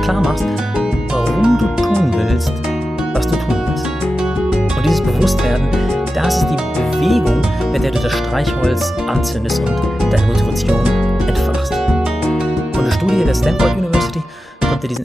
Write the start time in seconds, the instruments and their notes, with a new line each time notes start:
Already playing: upright bass G#1, nylon-string guitar D#3 G#3 B3 D#4 G#4, cuban tres B3
0.06 high bongo, high conga, maracas
0.23 nylon-string guitar G#3 B3 D#4 G#4, cuban tres D#4, high bongo, high conga, maracas
0.40 upright bass G#2, nylon-string guitar G#3 B3 D#4 G#4, maracas
0.57 cuban tres B3, muted nylon-string guitar stroke, high bongo, high conga, maracas
0.74 upright bass B1, nylon-string guitar G#3 B3 D#4 G#4, cuban tres D#4, high bongo, high conga, maracas
0.91 upright bass A#1, nylon-string guitar G#3 B3 D#4 G#4, high bongo, low bongo, high conga, maracas
1.09 cuban tres F4, high conga, maracas
1.26 nylon-string guitar D3 A#3 D4 F4, high bongo, high conga, maracas
1.43 cuban tres A#4, high bongo, high conga, maracas
1.61 nylon-string guitar D3 A#3 D4 F4, high bongo, high conga, maracas
1.78 upright bass F2, nylon-string guitar A#3 D4 F4, cuban tres F4, high conga, maracas
1.95 muted nylon-string guitar stroke, high bongo, high conga, maracas
2.12 nylon-string guitar A#3 D4 F4, cuban tres A#4, high conga, maracas
2.29 upright bass D#2, nylon-string guitar D3 A#3 D4 F4, high bongo, low bongo, high conga, maracas
2.46 cuban tres D#5, high conga, maracas
2.64 nylon-string guitar D#3 A#3 D#4 F#4, cuban tres D#4, high bongo, maracas
2.81 high bongo, high conga, maracas
2.98 nylon-string guitar D#3 A#3 D#4 F#4, cuban tres F#4, high bongo, high conga, maracas
3.15 upright bass A#1, nylon-string guitar A#3 D#4 F#4, maracas
3.31 cuban tres D#4, muted nylon-string guitar stroke, high bongo, high conga, maracas
3.49 nylon-string guitar A#3 D#4 F#4, cuban tres F#4, low bongo, high conga, maracas
3.66 upright bass C#2, nylon-string guitar D#3 A#3 D#4 F#4, low bongo, high conga, maracas
3.83 cuban tres C#4, low bongo, high conga, maracas
4.00 nylon-string guitar C#3 F#3 C#4 F#4 G#4, high bongo, high conga, maracas
4.18 cuban tres F#4, high bongo, high conga, maracas
4.35 nylon-string guitar F#3 C#4 F#4 G#4, high bongo, high conga, maracas
4.52 upright bass G#1, nylon-string guitar F#3 C#4 F#4 G#4, cuban tres G#4, high conga, maracas
4.69 cuban tres C#4, muted nylon-string guitar stroke, high bongo, high conga, low conga, maracas
4.87 nylon-string guitar F#3 C#4 F#4 G#4, cuban tres G#4, high bongo, high conga, maracas
5.03 upright bass F#1, nylon-string guitar F#3 C#4 F#4 G#4, high bongo, low bongo, high conga, maracas
5.21 cuban tres C#5, high conga, maracas
5.38 nylon-string guitar F#3 A#3 C#4 G#4, cuban tres C#4, high bongo, high conga, maracas
5.55 high bongo, high conga, maracas
5.72 nylon-string guitar F#3 A#3 C#4 G#4, cuban tres F#4, high bongo, high conga, maracas
5.89 upright bass C#2, nylon-string guitar A#3 C#4 G#4, maracas
6.06 cuban tres C#5, muted nylon-string guitar stroke, high bongo, high conga, maracas
6.23 nylon-string guitar A#3 C#4 G#4, cuban tres F#4, high bongo, high conga, maracas
6.40 upright bass D#2, nylon-string guitar F#3 A#3 C#4 G#4, high bongo, low bongo, high conga, maracas
6.57 cuban tres D#4, high conga, maracas
6.74 nylon-string guitar D#3 A#3 D#4 F#4, high bongo, high conga, maracas
6.92 cuban tres F#4, high bongo, high conga, maracas
7.09 nylon-string guitar D#3 A#3 D#4 F#4, high bongo, high conga, maracas
7.25 upright bass A#1, nylon-string guitar A#3 D#4 F#4, cuban tres A#4, high conga, maracas
7.43 cuban tres D#4, muted nylon-string guitar stroke, high bongo, high conga, low conga, maracas
7.60 nylon-string guitar A#3 D#4 F#4, cuban tres A#4, high bongo, high conga, maracas
7.77 upright bass A#1, nylon-string guitar D#3 A#3 D#4 F#4, high bongo, low bongo, high conga, maracas
7.95 cuban tres D5, high conga, maracas
8.11 nylon-string guitar D3 A#3 D4 F4, cuban tres D4, high bongo, high conga, maracas
8.29 high bongo, high conga, maracas
8.46 nylon-string guitar D3 A#3 D4 F4, cuban tres F4, high bongo, high conga, maracas
8.63 upright bass F2, nylon-string guitar A#3 D4 F4, maracas
8.80 cuban tres D5, muted nylon-string guitar stroke, high bongo, high conga, maracas
8.97 upright bass D#2, nylon-string guitar A#3 D4 F4, cuban tres F4, high bongo, high conga, maracas
9.14 upright bass C#2, nylon-string guitar A#3 D4 F4, high bongo, low bongo, high conga, maracas
9.32 high conga, maracas
9.48 nylon-string guitar C#3 F3 G#3 B3 G#4, high bongo, high conga, maracas
9.66 cuban tres F4, high bongo, high conga, maracas
9.82 nylon-string guitar F3 G#3 B3 G#4, high bongo, high conga, maracas
10.00 upright bass G#1, nylon-string guitar F3 G#3 B3 G#4, cuban tres G#4, high conga, maracas
10.17 cuban tres C#4, muted nylon-string guitar stroke, high bongo, high conga, low conga, maracas
10.34 nylon-string guitar F3 G#3 B3 G#4, cuban tres G#4, high bongo, high conga, low conga, maracas
10.51 upright bass F#1, nylon-string guitar F3 G#3 B3 G#4, high bongo, low bongo, high conga, maracas
10.69 cuban tres C#5, high conga, maracas
10.85 nylon-string guitar F#3 A#3 C#4 G#4, cuban tres C#4, high bongo, high conga, maracas
11.02 high bongo, high conga, maracas
11.19 nylon-string guitar F#3 A#3 C#4 G#4, cuban tres F#4, high bongo, high conga, maracas
11.36 upright bass C#2, nylon-string guitar A#3 C#4 G#4, maracas
11.54 cuban tres C#5, muted nylon-string guitar stroke, high bongo, high conga, maracas
11.71 upright bass C#2, nylon-string guitar A#3 C#4 G#4, cuban tres F#4, high bongo, high conga, maracas
11.88 upright bass D#2, nylon-string guitar F#3 A#3 C#4 G#4, high bongo, low bongo, high conga, maracas
12.05 cuban tres D#4, high conga, maracas
12.22 nylon-string guitar D#3 A#3 D#4 F#4, high bongo, high conga, maracas
12.40 cuban tres F#4, high bongo, high conga, maracas
12.57 nylon-string guitar D#3 A#3 D#4 F#4, high bongo, high conga, maracas
12.73 upright bass A#1, nylon-string guitar A#3 D#4 F#4, cuban tres A#4, high conga, maracas
12.91 cuban tres D#4, muted nylon-string guitar stroke, high bongo, high conga, low conga, maracas
13.08 nylon-string guitar A#3 D#4 F#4, cuban tres A#4, high bongo, high conga, maracas
13.25 upright bass A#1, nylon-string guitar D#3 A#3 D#4 F#4, high bongo, low bongo, high conga, maracas
13.43 cuban tres D5, high conga, maracas
13.59 upright bass A#1, nylon-string guitar A#3 D4 F4, cuban tres D4 F4 A#4, low bongo, high conga, maracas
13.93 upright bass A#1, nylon-string guitar A#3 D4 F4, cuban tres D4 F4 A#4, low bongo, high conga, maracas
14.61 upright bass A#1, nylon-string guitar A#3 D4 F4, cuban tres D4 F4 A#4, low bongo, high conga, maracas